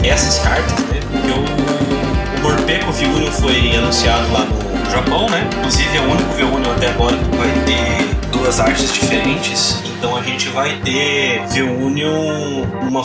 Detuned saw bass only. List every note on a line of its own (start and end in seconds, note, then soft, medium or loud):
0.00 0.73 D2 medium
1.00 1.63 G1 loud
1.91 2.76 G1 medium
2.81 3.44 G1 loud
3.49 4.34 D2 medium
4.62 5.24 G1 medium
5.52 6.37 G1 medium
6.42 7.05 G1 loud
7.10 7.95 D2 medium
8.23 8.85 G1 loud
9.13 9.21 G1 medium
9.25 9.32 D1 medium